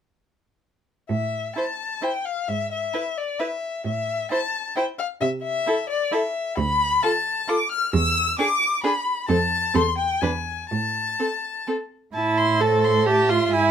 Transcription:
1.09 A2 E5
1.56 E4 C5 A5
2.02 E4 C5 G5
2.25 F5
2.48 G#2 E5
2.72 E5
2.94 E4 B4
3.18 D5
3.40 E4 B4 E5
3.85 A2 E5
4.31 E4 C5 A5
4.76 E4 C5 G5
4.99 F5
5.21 C3 E5
5.43 E5
5.67 E4 A4
5.89 D5
6.12 E4 A4 E5
6.57 D2 B5
7.03 F4 A4 A5
7.48 F4 A4 D6
7.71 F6
7.93 E2 E6
8.39 D4 G#4 D6
8.84 D4 G#4 B5
9.28 F2 C4 A4 A5
9.74 E2 C4 A4 C6
9.98 G5
10.21 E2 D4 B4 G#5
10.70 A2 A5
11.19 C4 A4
11.67 C4 A4
12.14 A2 E4 A5
12.38 C6
12.61 A4 C5 A5
12.84 C6
13.06 G4 E5 A5
13.29 F4 C6
13.53 G#2 E4 G#5

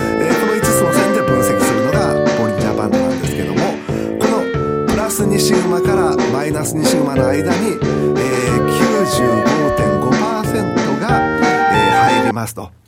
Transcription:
Already playing: A1 A4
0.29 F#3 A3 D4 A#4, snare
0.47 snare
0.62 C2 G4 C5, kick
0.94 G3 C4 D#4 D5, snare
1.10 C5
1.27 G2, kick
1.59 G3 C4 D#4 A#4, snare
1.77 C5, snare
1.92 D2 F#4 D5, kick
2.26 F#3 A3 D4, snare
2.58 A1, kick, snare
2.91 F#3 A3 C4, snare
3.09 snare
3.23 D2, kick, crash
3.55 F#3 A3 D4, snare
3.89 A1, kick
4.20 F#3 A3 C4 A4, snare
4.38 A#4
4.54 D2 A4, kick
4.87 F#3 A3 D4 G4, snare
4.93 A4
5.01 G4
5.12 G4
5.19 D2 F#4, kick
5.51 F#3 A3 D4, snare
5.85 D#2, kick
6.17 G3 A#3 D#4, snare
6.51 A#1, kick
6.82 G3 A#3 C4, snare
7.16 G2 C5, kick
7.34 A#4
7.49 G3 A#3 D4 A4, snare
7.82 D2 G4, kick, snare
7.99 F#4
8.14 G3 A#3 D4 G4, snare
8.32 snare
8.47 D2 F#4 A4, kick
8.59 C5
8.64 A#4
8.80 F#3 A3 D4 C5, snare
8.94 D5
9.03 D#5
9.11 A1 D5, kick
9.18 D#5
9.27 D5
9.34 D#5
9.43 F#3 A3 D4 D5, snare
9.51 D#5
9.62 D5
9.78 D2, kick
10.10 F#3 A3 D4, snare
10.44 A#1 A4, kick
10.75 F#3 A3 D4, snare
11.09 D#2 A#4 G5, kick
11.42 G3 A#3 D#4 F#5, snare
11.57 G5
11.74 A#1 A5, kick
11.93 G5
12.06 G3 A#3 C4 A5, snare
12.20 A5
12.26 G5

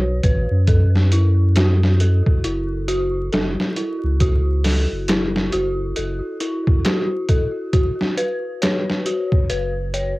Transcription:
Already playing: B1 F#4 B4 C#5
0.23 A1 B4, kick, closed hi-hat
0.51 F#2
0.67 A4, kick, closed hi-hat
0.95 snare
1.12 E4, closed hi-hat
1.56 F#4, snare, closed hi-hat
1.83 snare
2.00 A4, closed hi-hat
2.26 kick
2.44 F#1 E4, closed hi-hat
2.88 F#4, closed hi-hat
3.32 F#1 A4, snare, closed hi-hat
3.60 snare
3.76 E4, closed hi-hat
4.04 C#2
4.20 F#4, kick, closed hi-hat
4.64 A4, snare, open hi-hat
4.92 F#1
5.08 E4, snare, closed hi-hat
5.36 snare
5.52 F#1 F#4, closed hi-hat
5.96 F#1 A4, closed hi-hat
6.40 E4, closed hi-hat
6.67 kick
6.85 F#4, snare, closed hi-hat
7.29 A4, kick, closed hi-hat
7.73 F#4, kick, closed hi-hat
8.01 snare
8.17 B4, closed hi-hat
8.62 C#5, snare, closed hi-hat
8.89 snare
9.06 F#4, closed hi-hat
9.32 kick
9.50 F#1 B4, closed hi-hat
9.94 C#5, closed hi-hat

